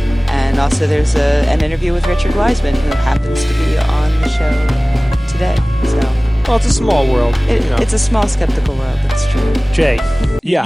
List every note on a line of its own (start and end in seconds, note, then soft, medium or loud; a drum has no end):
0.00 0.72 F1 medium
0.00 1.57 A#3 medium
0.00 1.58 D4 medium
0.00 1.59 F4 medium
0.00 1.60 A4 medium
0.00 0.32 F5 medium
0.09 darbuka tek soft
0.28 ride medium
0.28 darbuka tek medium
0.53 snare medium
0.53 darbuka tek soft
0.71 0.94 G2 medium
0.71 snare loud
0.71 ride medium
0.71 darbuka tek medium
0.98 1.57 A#1 loud
1.16 snare medium
1.16 ride medium
1.16 darbuka tek loud
1.41 snare soft
1.41 darbuka tek soft
1.60 2.89 D1 loud
1.60 kick loud
1.60 ride medium
1.60 darbuka tek soft
2.04 4.51 D5 medium
2.04 ride medium
2.04 darbuka tek loud
2.27 2.39 D4 medium
2.27 2.40 E4 medium
2.27 2.40 F4 medium
2.27 2.41 A4 loud
2.27 snare soft
2.27 darbuka tek soft
2.48 snare loud
2.48 ride medium
2.48 darbuka tek soft
2.73 snare medium
2.73 darbuka tek soft
2.91 5.10 A1 medium
2.91 5.21 E5 loud
2.91 ride medium
2.91 darbuka tek medium
3.14 5.09 D4 medium
3.14 kick medium
3.14 darbuka tek soft
3.19 5.12 F4 medium
3.19 5.13 A4 medium
3.35 open hi-hat medium
3.35 darbuka tek medium
3.61 darbuka tek soft
3.81 ride medium
3.81 darbuka tek medium
4.05 darbuka tek soft
4.23 6.45 F5 loud
4.23 snare loud
4.23 ride medium
4.23 darbuka tek medium
4.51 snare soft
4.69 snare soft
4.69 ride medium
4.69 darbuka tek loud
4.69 darbuka dum medium
4.93 snare soft
4.93 darbuka tek soft
4.93 darbuka dum medium
5.12 6.42 A1 loud
5.12 8.17 C#5 medium
5.12 kick loud
5.12 ride loud
5.12 darbuka tek medium
5.56 kick medium
5.56 ride medium
5.56 darbuka tek medium
5.82 5.93 C#4 medium
5.82 5.93 E4 medium
5.82 5.94 G4 medium
5.82 5.95 A4 loud
5.82 snare soft
5.82 darbuka tek soft
6.01 snare loud
6.01 ride medium
6.01 darbuka tek soft
6.25 darbuka tek soft
6.45 7.34 G1 medium
6.45 ride medium
6.45 darbuka tek medium
6.68 8.63 C#4 medium
6.68 8.64 E4 medium
6.68 kick loud
6.68 darbuka tek soft
6.72 8.65 G4 medium
6.72 8.66 A4 medium
6.90 ride medium
6.90 darbuka tek soft
7.14 darbuka tek soft
7.33 8.63 G1 medium
7.33 ride medium
7.33 darbuka tek medium
7.59 snare medium
7.59 darbuka tek soft
7.77 snare loud
7.77 ride medium
7.77 darbuka tek soft
8.22 snare medium
8.22 ride medium
8.22 darbuka tek medium
8.47 snare soft
8.47 darbuka tek soft
8.65 9.95 G1 loud
8.65 kick loud
8.65 ride medium
8.65 darbuka tek soft
9.10 10.39 D5 loud
9.10 ride medium
9.10 darbuka tek medium
9.34 9.45 A#3 medium
9.34 9.46 D4 medium
9.34 9.47 G4 medium
9.34 9.47 A4 loud
9.34 snare soft
9.34 darbuka tek soft
9.55 snare loud
9.55 ride medium
9.55 darbuka tek soft
9.79 snare medium
9.79 darbuka tek soft
9.98 10.39 F1 medium
9.98 10.39 E5 loud
9.98 ride medium
9.98 darbuka tek medium
10.20 10.39 A#3 medium
10.20 10.39 D4 medium
10.20 kick medium
10.20 darbuka tek soft
10.24 10.39 G4 medium
10.24 10.39 A4 medium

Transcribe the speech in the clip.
And also, there's a, an interview with Richard Wiseman, who happens to be on the show today. So Well, it's a small world. it, you know. it's a small skeptical world. That's true. Jay, Yeah.